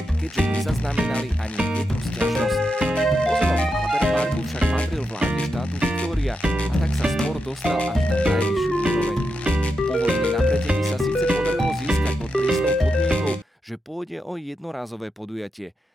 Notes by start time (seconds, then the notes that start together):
0.08 D#2, long guiro
0.38 G2 A#3 D#4 G4, high conga, short guiro
0.54 short guiro
0.68 A#1, low conga, long guiro
0.98 A#1 A#3 D#4 A#4, high conga, short guiro
1.14 short guiro
1.29 D#2, long guiro
1.59 G2 A#3 D#4 A#4, high conga, short guiro
1.75 short guiro
1.90 A#1, low conga, long guiro
2.05 high conga
2.21 A#1 A#3 D#4 G4 A#4, short guiro
2.35 G#4 C5, low conga, short guiro
2.50 G#1, long guiro
2.81 C2 C4 D#4 G#4, high conga, short guiro
2.96 C5 D#5, short guiro
3.11 D#2, low conga, long guiro
3.26 C5 F5
3.41 D#2 C4 D#4 F4, high conga, short guiro
3.56 D#5 G5, short guiro
3.71 G#1 D#5 G#5, long guiro
3.87 F5 G#5
4.01 C2 C4 D#4 G#4 C5 D#5, high conga, short guiro
4.17 short guiro
4.31 D#2, low conga, long guiro
4.61 D#2 C4 D#4 G#4, high conga, low conga, short guiro
4.78 short guiro
4.92 A#1, long guiro
5.21 D2 D4 F4 A#4, high conga, short guiro
5.38 short guiro
5.53 F2, low conga, long guiro
5.82 F2 D4 F4 A#4, high conga, short guiro
5.98 short guiro
6.13 G1, long guiro
6.44 B1 D4 G4 B4, high conga, short guiro
6.59 short guiro
6.73 D2, high conga, long guiro
7.04 D2 D4 G4 D5, low conga, short guiro
7.19 low conga, short guiro
7.35 C2, long guiro
7.64 D#4 G4 C5 F5, high conga, short guiro
7.80 short guiro
7.95 D#2 D#5, low conga, long guiro
8.10 C5, high conga
8.25 G2 D#4 G4 A#4 B4, high conga, short guiro
8.41 G4, short guiro
8.56 G1 F#4, long guiro
8.71 F4
8.85 D4 F4 G4 B4, high conga, short guiro
9.02 short guiro
9.16 B1, low conga, long guiro
9.46 D2 D4 G4 B4, high conga, short guiro
9.63 short guiro
9.78 C2 G4, long guiro
9.94 A#4
10.08 D#4 G4 C5, high conga, short guiro
10.24 A#4, short guiro
10.38 D#2 C5, low conga, long guiro
10.53 high conga
10.69 G2 D#4 G4 C5, high conga, short guiro
10.85 short guiro
10.99 G1 G4, low conga, long guiro
11.15 B4
11.29 D4 G4 B4, high conga, short guiro
11.45 B4, short guiro
11.59 B1 G5, low conga, long guiro
11.89 D2 D4 G4 B4, high conga, short guiro
12.06 short guiro
12.20 C2, long guiro
12.35 G4
12.49 D#4 G4 C5, high conga, short guiro
12.64 C5, short guiro
12.80 D#2 D#5, low conga, long guiro
12.94 C5
13.11 G2 D#4 G4 C5, high conga, short guiro
13.27 short guiro